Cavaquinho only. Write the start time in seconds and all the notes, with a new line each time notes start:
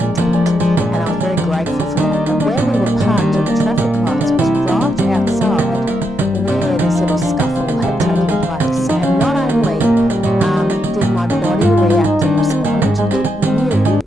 0.00 A#4 D5 G#5
0.17 D4 A#4 D5 G#5
0.33 A#4 D5 G#5
0.60 A#4 D5 G#5
0.78 D4 A#4 D5 G#5
0.94 A#4 D5 G#5
1.07 D4 A#4 D5 G#5
1.21 A#4 D5 G#5
1.54 muted cavaquinho stroke
1.67 D4 A#4 D5 G#5
1.80 A#4 D5 G#5
1.97 D4 G4 D5 D#5
2.13 G4 D5 D#5
2.26 muted cavaquinho stroke
2.40 G4 D5 D#5
2.58 D4 G4 D5 D#5
2.73 G4 D5 D#5
3.00 G4 D5 D#5
3.17 D4 G4 D5 D#5
3.34 G4 D5 D#5
3.46 D4 G4 D5 D#5
3.60 G4 D5 D#5
3.94 muted cavaquinho stroke
4.07 D4 G4 D5 D#5
4.21 G4 D5 D#5
4.38 E4 A#4 C5 E5
4.54 A#4 C5 E5
4.67 muted cavaquinho stroke
4.81 A#4 C5 E5
4.99 E4 A#4 C5 E5
5.15 A#4 C5 E5
5.41 A#4 C5 E5
5.59 E4 A#4 C5 E5
5.74 A#4 C5 E5
5.87 E4 A#4 C5 E5
6.02 A#4 C5 E5
6.35 muted cavaquinho stroke
6.47 E4 A#4 C5 E5
6.62 A#4 C5 E5
6.79 D#4 G#4 C5 F5
6.95 G#4 C5 F5
7.09 muted cavaquinho stroke
7.22 G#4 C5 F5
7.40 D#4 G#4 C5 F5
7.55 G#4 C5 F5
7.82 G#4 C5 F5
7.99 D#4 G#4 C5 F5
8.15 G#4 C5 F5
8.28 D#4 G#4 C5 F5
8.43 G#4 C5 F5
8.77 muted cavaquinho stroke
8.89 D#4 G#4 C5 F5
9.03 G#4 C5 F5
9.21 D#4 G4 C#5 D#5
9.37 G4 C#5 D#5
9.50 muted cavaquinho stroke
9.63 G4 C#5 D#5
9.80 D#4 G4 C#5 D#5
9.97 G4 C#5 D#5
10.24 G4 C#5 D#5
10.41 D#4 G4 C#5 D#5
10.57 G4 C#5 D#5
10.70 D#4 G4 C#5 D#5
10.83 G4 C#5 D#5
11.17 muted cavaquinho stroke
11.30 D#4 G4 C#5 D#5
11.45 G4 C#5 D#5
11.61 G4 C5 D#5 G#5
11.77 C5 D#5 G#5
11.90 muted cavaquinho stroke
12.04 C5 D#5 G#5
12.21 G4 C5 D#5 G#5
12.38 C5 D#5 G#5
12.65 C5 D#5 G#5
12.82 G4 C5 D#5 G#5
12.98 C5 D#5 G#5
13.11 G4 C5 D#5 G#5
13.25 C5 D#5 G#5
13.60 muted cavaquinho stroke
13.72 G4 C5 D#5 G#5
13.85 C5 D#5 G#5